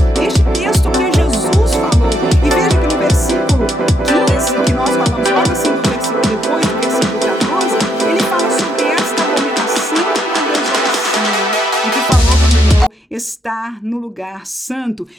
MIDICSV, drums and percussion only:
0, 0, Header, 1, 2, 480
1, 0, Start_track
1, 0, Tempo, 392157
1, 1393, Time_signature, 4, 2, 24, 8
1, 15748, End_track
2, 0, Start_track
2, 0, Title_t, "Drums"
2, 192, Note_on_c, 9, 42, 60
2, 315, Note_off_c, 9, 42, 0
2, 432, Note_on_c, 9, 36, 95
2, 433, Note_on_c, 9, 42, 78
2, 554, Note_off_c, 9, 36, 0
2, 556, Note_off_c, 9, 42, 0
2, 672, Note_on_c, 9, 42, 67
2, 795, Note_off_c, 9, 42, 0
2, 912, Note_on_c, 9, 36, 90
2, 913, Note_on_c, 9, 42, 78
2, 1034, Note_off_c, 9, 36, 0
2, 1035, Note_off_c, 9, 42, 0
2, 1153, Note_on_c, 9, 42, 68
2, 1275, Note_off_c, 9, 42, 0
2, 1391, Note_on_c, 9, 42, 78
2, 1392, Note_on_c, 9, 36, 95
2, 1513, Note_off_c, 9, 42, 0
2, 1514, Note_off_c, 9, 36, 0
2, 1631, Note_on_c, 9, 42, 65
2, 1754, Note_off_c, 9, 42, 0
2, 1871, Note_on_c, 9, 42, 76
2, 1872, Note_on_c, 9, 36, 97
2, 1993, Note_off_c, 9, 42, 0
2, 1994, Note_off_c, 9, 36, 0
2, 2112, Note_on_c, 9, 42, 58
2, 2235, Note_off_c, 9, 42, 0
2, 2351, Note_on_c, 9, 36, 95
2, 2352, Note_on_c, 9, 42, 78
2, 2473, Note_off_c, 9, 36, 0
2, 2474, Note_off_c, 9, 42, 0
2, 2592, Note_on_c, 9, 42, 64
2, 2715, Note_off_c, 9, 42, 0
2, 2831, Note_on_c, 9, 36, 92
2, 2833, Note_on_c, 9, 42, 79
2, 2954, Note_off_c, 9, 36, 0
2, 2956, Note_off_c, 9, 42, 0
2, 3073, Note_on_c, 9, 42, 66
2, 3195, Note_off_c, 9, 42, 0
2, 3311, Note_on_c, 9, 36, 95
2, 3313, Note_on_c, 9, 42, 76
2, 3434, Note_off_c, 9, 36, 0
2, 3435, Note_off_c, 9, 42, 0
2, 3552, Note_on_c, 9, 42, 62
2, 3674, Note_off_c, 9, 42, 0
2, 3791, Note_on_c, 9, 36, 95
2, 3792, Note_on_c, 9, 42, 73
2, 3914, Note_off_c, 9, 36, 0
2, 3915, Note_off_c, 9, 42, 0
2, 4033, Note_on_c, 9, 42, 58
2, 4155, Note_off_c, 9, 42, 0
2, 4271, Note_on_c, 9, 36, 95
2, 4274, Note_on_c, 9, 42, 75
2, 4394, Note_off_c, 9, 36, 0
2, 4396, Note_off_c, 9, 42, 0
2, 4514, Note_on_c, 9, 42, 62
2, 4637, Note_off_c, 9, 42, 0
2, 4752, Note_on_c, 9, 36, 97
2, 4753, Note_on_c, 9, 42, 74
2, 4874, Note_off_c, 9, 36, 0
2, 4875, Note_off_c, 9, 42, 0
2, 4992, Note_on_c, 9, 42, 63
2, 5115, Note_off_c, 9, 42, 0
2, 5232, Note_on_c, 9, 36, 96
2, 5232, Note_on_c, 9, 42, 74
2, 5355, Note_off_c, 9, 36, 0
2, 5355, Note_off_c, 9, 42, 0
2, 5473, Note_on_c, 9, 42, 63
2, 5595, Note_off_c, 9, 42, 0
2, 5713, Note_on_c, 9, 36, 96
2, 5713, Note_on_c, 9, 42, 72
2, 5835, Note_off_c, 9, 36, 0
2, 5835, Note_off_c, 9, 42, 0
2, 5952, Note_on_c, 9, 42, 57
2, 6074, Note_off_c, 9, 42, 0
2, 6192, Note_on_c, 9, 42, 73
2, 6193, Note_on_c, 9, 36, 95
2, 6315, Note_off_c, 9, 36, 0
2, 6315, Note_off_c, 9, 42, 0
2, 6433, Note_on_c, 9, 42, 61
2, 6555, Note_off_c, 9, 42, 0
2, 6673, Note_on_c, 9, 36, 94
2, 6674, Note_on_c, 9, 42, 75
2, 6795, Note_off_c, 9, 36, 0
2, 6796, Note_off_c, 9, 42, 0
2, 6913, Note_on_c, 9, 42, 63
2, 7036, Note_off_c, 9, 42, 0
2, 7153, Note_on_c, 9, 36, 97
2, 7154, Note_on_c, 9, 38, 48
2, 7154, Note_on_c, 9, 42, 74
2, 7275, Note_off_c, 9, 36, 0
2, 7277, Note_off_c, 9, 38, 0
2, 7277, Note_off_c, 9, 42, 0
2, 7393, Note_on_c, 9, 42, 63
2, 7516, Note_off_c, 9, 42, 0
2, 7632, Note_on_c, 9, 36, 95
2, 7633, Note_on_c, 9, 38, 50
2, 7633, Note_on_c, 9, 42, 75
2, 7755, Note_off_c, 9, 36, 0
2, 7755, Note_off_c, 9, 38, 0
2, 7755, Note_off_c, 9, 42, 0
2, 7875, Note_on_c, 9, 42, 56
2, 7997, Note_off_c, 9, 42, 0
2, 8112, Note_on_c, 9, 36, 99
2, 8114, Note_on_c, 9, 38, 53
2, 8114, Note_on_c, 9, 42, 76
2, 8235, Note_off_c, 9, 36, 0
2, 8236, Note_off_c, 9, 38, 0
2, 8236, Note_off_c, 9, 42, 0
2, 8355, Note_on_c, 9, 42, 64
2, 8478, Note_off_c, 9, 42, 0
2, 8592, Note_on_c, 9, 36, 97
2, 8594, Note_on_c, 9, 38, 55
2, 8594, Note_on_c, 9, 42, 77
2, 8714, Note_off_c, 9, 36, 0
2, 8716, Note_off_c, 9, 38, 0
2, 8716, Note_off_c, 9, 42, 0
2, 8832, Note_on_c, 9, 42, 63
2, 8955, Note_off_c, 9, 42, 0
2, 9072, Note_on_c, 9, 36, 94
2, 9072, Note_on_c, 9, 38, 59
2, 9072, Note_on_c, 9, 42, 78
2, 9194, Note_off_c, 9, 36, 0
2, 9194, Note_off_c, 9, 38, 0
2, 9194, Note_off_c, 9, 42, 0
2, 9314, Note_on_c, 9, 42, 68
2, 9436, Note_off_c, 9, 42, 0
2, 9552, Note_on_c, 9, 36, 96
2, 9553, Note_on_c, 9, 38, 61
2, 9553, Note_on_c, 9, 42, 78
2, 9674, Note_off_c, 9, 36, 0
2, 9675, Note_off_c, 9, 38, 0
2, 9675, Note_off_c, 9, 42, 0
2, 9792, Note_on_c, 9, 42, 61
2, 9915, Note_off_c, 9, 42, 0
2, 10032, Note_on_c, 9, 36, 98
2, 10032, Note_on_c, 9, 38, 67
2, 10032, Note_on_c, 9, 42, 78
2, 10154, Note_off_c, 9, 36, 0
2, 10155, Note_off_c, 9, 38, 0
2, 10155, Note_off_c, 9, 42, 0
2, 10274, Note_on_c, 9, 42, 65
2, 10396, Note_off_c, 9, 42, 0
2, 10512, Note_on_c, 9, 36, 97
2, 10514, Note_on_c, 9, 38, 72
2, 10514, Note_on_c, 9, 42, 77
2, 10634, Note_off_c, 9, 36, 0
2, 10636, Note_off_c, 9, 38, 0
2, 10636, Note_off_c, 9, 42, 0
2, 10753, Note_on_c, 9, 42, 66
2, 10875, Note_off_c, 9, 42, 0
2, 10992, Note_on_c, 9, 36, 99
2, 10993, Note_on_c, 9, 38, 75
2, 10993, Note_on_c, 9, 42, 82
2, 11114, Note_off_c, 9, 36, 0
2, 11115, Note_off_c, 9, 38, 0
2, 11115, Note_off_c, 9, 42, 0
2, 11232, Note_on_c, 9, 38, 80
2, 11232, Note_on_c, 9, 42, 70
2, 11354, Note_off_c, 9, 38, 0
2, 11354, Note_off_c, 9, 42, 0
2, 11471, Note_on_c, 9, 36, 98
2, 11472, Note_on_c, 9, 38, 77
2, 11472, Note_on_c, 9, 42, 82
2, 11594, Note_off_c, 9, 36, 0
2, 11594, Note_off_c, 9, 38, 0
2, 11594, Note_off_c, 9, 42, 0
2, 11710, Note_on_c, 9, 38, 80
2, 11710, Note_on_c, 9, 42, 62
2, 11833, Note_off_c, 9, 38, 0
2, 11833, Note_off_c, 9, 42, 0
2, 11951, Note_on_c, 9, 36, 98
2, 11951, Note_on_c, 9, 38, 82
2, 11951, Note_on_c, 9, 42, 82
2, 12073, Note_off_c, 9, 38, 0
2, 12073, Note_off_c, 9, 42, 0
2, 12074, Note_off_c, 9, 36, 0
2, 12192, Note_on_c, 9, 38, 86
2, 12192, Note_on_c, 9, 42, 69
2, 12315, Note_off_c, 9, 38, 0
2, 12315, Note_off_c, 9, 42, 0
2, 12432, Note_on_c, 9, 36, 98
2, 12432, Note_on_c, 9, 38, 90
2, 12432, Note_on_c, 9, 42, 85
2, 12554, Note_off_c, 9, 36, 0
2, 12554, Note_off_c, 9, 38, 0
2, 12554, Note_off_c, 9, 42, 0
2, 12673, Note_on_c, 9, 38, 90
2, 12673, Note_on_c, 9, 42, 68
2, 12795, Note_off_c, 9, 38, 0
2, 12795, Note_off_c, 9, 42, 0
2, 12911, Note_on_c, 9, 36, 101
2, 12912, Note_on_c, 9, 38, 93
2, 12912, Note_on_c, 9, 42, 86
2, 13034, Note_off_c, 9, 36, 0
2, 13034, Note_off_c, 9, 38, 0
2, 13034, Note_off_c, 9, 42, 0
2, 13047, Note_on_c, 9, 38, 80
2, 13152, Note_off_c, 9, 38, 0
2, 13152, Note_on_c, 9, 38, 97
2, 13152, Note_on_c, 9, 42, 70
2, 13275, Note_off_c, 9, 38, 0
2, 13275, Note_off_c, 9, 42, 0
2, 13286, Note_on_c, 9, 38, 81
2, 13391, Note_off_c, 9, 38, 0
2, 13391, Note_on_c, 9, 36, 100
2, 13391, Note_on_c, 9, 38, 96
2, 13391, Note_on_c, 9, 42, 83
2, 13514, Note_off_c, 9, 36, 0
2, 13514, Note_off_c, 9, 38, 0
2, 13514, Note_off_c, 9, 42, 0
2, 13526, Note_on_c, 9, 38, 86
2, 13633, Note_off_c, 9, 38, 0
2, 13633, Note_on_c, 9, 38, 100
2, 13633, Note_on_c, 9, 42, 66
2, 13756, Note_off_c, 9, 38, 0
2, 13756, Note_off_c, 9, 42, 0
2, 13768, Note_on_c, 9, 38, 88
2, 13891, Note_off_c, 9, 38, 0
2, 14832, Note_on_c, 9, 42, 83
2, 14832, Note_on_c, 9, 49, 105
2, 14833, Note_on_c, 9, 36, 119
2, 14955, Note_off_c, 9, 36, 0
2, 14955, Note_off_c, 9, 42, 0
2, 14955, Note_off_c, 9, 49, 0
2, 15073, Note_on_c, 9, 42, 71
2, 15195, Note_off_c, 9, 42, 0
2, 15313, Note_on_c, 9, 42, 85
2, 15435, Note_off_c, 9, 42, 0
2, 15551, Note_on_c, 9, 42, 69
2, 15553, Note_on_c, 9, 36, 104
2, 15674, Note_off_c, 9, 42, 0
2, 15676, Note_off_c, 9, 36, 0
2, 15687, Note_on_c, 9, 39, 37
2, 15748, Note_off_c, 9, 39, 0
2, 15748, End_track
0, 0, End_of_file